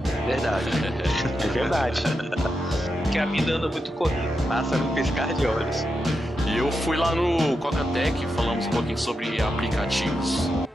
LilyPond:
<<
  \new Staff \with { instrumentName = "Transistor combo organ" } { \time 4/4 \key d \minor \tempo 4 = 90 <d' f' a'>1~ | <d' f' a'>1~ | <d' f' a'>1~ | <d' f' a'>1 | }
  \new Staff \with { instrumentName = "Distorted electric guitar" } { \clef bass \time 4/4 \key d \minor d,4 d,8 c4 d,8 r8 f,8~ | f,8 g,8 d,8 r8 d,8 c4 f,8 | d,4 d,8 c4 d,8 r8 f,8~ | f,8 g,8 d,8 r8 d,8 c4 f,8 | }
  \new Staff \with { instrumentName = "Picked electric bass" } { \clef bass \time 4/4 \key d \minor d,,4 d,,8 c,4 d,,8 r8 f,,8~ | f,,8 g,,8 d,,8 r8 d,,8 c,4 f,,8 | d,,4 d,,8 c,4 d,,8 r8 f,,8~ | f,,8 g,,8 d,,8 r8 d,,8 c,4 f,,8 | }
  \new DrumStaff \with { instrumentName = "Drums" } \drummode { \time 4/4 <hh bd>8 hh8 <hh sn>8 <hh bd>8 hh8 hh8 <hh sn>8 <hh bd>8 | <hh bd>8 <hh bd>8 <hh sn>8 hh8 <hh bd>8 <hh bd>8 <hh sn>8 <hh bd>8 | <hh bd>8 hh8 <hh sn>8 <hh bd>16 sn16 hh8 hh8 <hh sn>8 <hh bd>8 | <hh bd>8 <hh bd>8 <hh sn>8 hh16 sn16 <hh bd>8 <hh bd>8 sn8 toml16 tomfh16 | }
>>